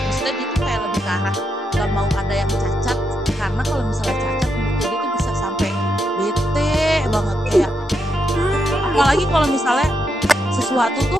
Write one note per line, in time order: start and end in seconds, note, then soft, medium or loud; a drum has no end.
0.00 0.15 G1 medium
0.00 4.40 A#3 medium
0.00 0.18 C4 medium
0.00 4.40 D4 medium
0.00 0.10 F4 medium
0.00 4.40 F4 medium
0.00 4.40 A4 medium
0.17 0.57 D4 medium
0.17 0.48 F4 soft
0.17 0.48 A4 soft
0.17 0.49 A#4 soft
0.17 0.49 C5 soft
0.17 closed hi-hat medium
0.56 0.75 G1 medium
0.56 0.86 F4 soft
0.56 0.87 A4 soft
0.56 0.87 A#4 soft
0.56 0.87 D5 medium
0.56 kick medium
0.56 closed hi-hat soft
0.62 0.97 F4 medium
0.94 1.32 G2 medium
0.94 1.25 F4 soft
0.94 1.25 A4 soft
0.94 1.25 A#4 soft
0.94 1.26 D5 soft
0.94 snare medium
0.94 closed hi-hat medium
1.00 1.73 G4 medium
1.34 1.64 F4 soft
1.34 1.64 A4 soft
1.34 1.64 A#4 soft
1.34 1.64 D5 medium
1.34 closed hi-hat medium
1.72 2.09 G1 medium
1.72 2.02 F4 soft
1.72 2.03 A4 soft
1.72 2.02 A#4 soft
1.72 2.03 D5 soft
1.72 closed hi-hat medium
1.77 3.25 G4 medium
2.11 3.23 G1 medium
2.11 2.41 F4 medium
2.11 2.41 A4 soft
2.11 2.41 A#4 soft
2.11 2.41 D5 medium
2.11 kick medium
2.11 closed hi-hat medium
2.49 2.80 F4 soft
2.49 2.80 A4 soft
2.49 2.80 A#4 soft
2.49 2.80 D5 medium
2.49 closed hi-hat soft
2.88 3.18 F4 medium
2.88 3.18 A4 medium
2.88 3.18 A#4 medium
2.88 3.18 D5 medium
2.88 closed hi-hat soft
3.26 4.39 G1 medium
3.26 3.57 F4 medium
3.26 3.57 A4 soft
3.26 3.57 A#4 soft
3.26 3.57 D5 medium
3.26 snare medium
3.26 closed hi-hat medium
3.65 3.95 F4 medium
3.65 3.95 A4 medium
3.65 3.95 A#4 medium
3.65 3.95 D5 medium
3.65 closed hi-hat medium
4.04 4.34 F4 soft
4.04 4.34 A4 soft
4.04 4.34 A#4 soft
4.04 4.34 F5 medium
4.04 closed hi-hat medium
4.08 4.44 C4 medium
4.41 4.79 G1 medium
4.41 9.02 A#3 medium
4.41 9.02 D4 medium
4.41 9.02 F4 medium
4.41 4.73 F4 medium
4.41 9.02 A4 medium
4.41 4.73 A4 medium
4.41 4.73 A#4 medium
4.41 4.73 D5 medium
4.41 kick medium
4.41 closed hi-hat medium
4.46 4.82 D4 medium
4.81 5.11 F4 soft
4.81 5.58 F4 medium
4.81 5.11 A4 soft
4.81 5.11 A#4 soft
4.81 5.12 D5 medium
4.81 closed hi-hat medium
5.20 5.38 G1 medium
5.20 5.50 F4 soft
5.20 5.50 A4 soft
5.20 5.50 A#4 soft
5.20 5.50 D5 medium
5.20 kick medium
5.20 closed hi-hat soft
5.59 5.95 G2 medium
5.59 5.88 F4 soft
5.59 7.10 F4 medium
5.59 5.88 A4 soft
5.59 5.89 A#4 soft
5.59 5.89 D5 soft
5.59 snare medium
5.59 closed hi-hat medium
5.98 6.27 F4 soft
5.98 6.27 A4 soft
5.98 6.27 A#4 soft
5.98 6.27 D5 medium
5.98 closed hi-hat medium
6.35 6.72 G1 medium
6.35 6.65 F4 soft
6.35 6.65 A4 soft
6.35 6.65 A#4 soft
6.35 6.65 D5 soft
6.35 closed hi-hat medium
6.74 7.87 G1 medium
6.74 7.04 F4 medium
6.74 7.04 A4 medium
6.74 7.04 A#4 medium
6.74 7.04 D5 medium
6.74 kick medium
6.74 closed hi-hat medium
7.13 7.42 F4 medium
7.13 7.42 A4 medium
7.13 7.42 A#4 medium
7.13 7.42 D5 medium
7.13 closed hi-hat soft
7.51 7.81 F4 medium
7.51 7.81 A4 medium
7.51 7.81 A#4 medium
7.51 7.82 D5 medium
7.51 closed hi-hat soft
7.89 9.03 G1 medium
7.89 8.20 F4 medium
7.89 8.20 A4 soft
7.89 8.20 A#4 soft
7.89 8.20 D5 medium
7.89 snare loud
7.89 closed hi-hat medium
7.93 8.11 G4 medium
8.14 8.34 F4 medium
8.28 8.58 F4 medium
8.28 8.58 A4 soft
8.28 8.58 A#4 medium
8.28 8.58 D5 medium
8.28 closed hi-hat medium
8.34 8.51 G4 medium
8.53 8.70 D4 medium
8.66 8.97 F4 medium
8.66 8.98 A4 soft
8.66 8.97 A#4 soft
8.66 8.98 D5 medium
8.66 closed hi-hat medium
8.72 8.89 G4 medium
8.91 9.08 F4 medium
9.05 9.42 G1 medium
9.05 11.17 A3 medium
9.05 11.17 A#3 medium
9.05 11.17 D4 medium
9.05 11.17 F4 medium
9.05 9.36 F4 medium
9.05 9.36 A4 medium
9.05 9.36 A#4 medium
9.05 9.36 C5 medium
9.05 kick medium
9.05 closed hi-hat medium
9.11 9.28 G4 medium
9.29 9.46 D4 medium
9.44 9.75 F4 medium
9.44 9.65 G4 medium
9.44 9.75 A4 soft
9.44 9.75 A#4 soft
9.44 9.75 D5 soft
9.44 closed hi-hat soft
9.68 9.85 F4 medium
9.83 10.02 G1 medium
9.83 10.13 F4 medium
9.83 10.13 A4 soft
9.83 10.13 A#4 soft
9.83 10.13 D5 medium
9.83 kick medium
9.83 closed hi-hat soft
9.89 10.05 G4 medium
10.07 10.24 D4 medium
10.22 10.58 G2 loud
10.22 10.52 F4 soft
10.22 10.43 G4 medium
10.22 10.52 A4 soft
10.22 10.52 A#4 soft
10.22 10.52 C5 soft
10.22 snare medium
10.22 closed hi-hat medium
10.46 10.63 F4 medium
10.60 10.89 F4 medium
10.60 10.81 G4 medium
10.60 10.89 A4 soft
10.60 10.90 A#4 soft
10.60 10.90 D5 medium
10.60 closed hi-hat medium
10.84 11.01 D4 medium
10.99 11.17 G1 medium
10.99 11.17 D4 medium
10.99 11.17 F4 soft
10.99 11.17 A4 soft
10.99 11.17 A#4 soft
10.99 11.17 C5 soft
10.99 closed hi-hat medium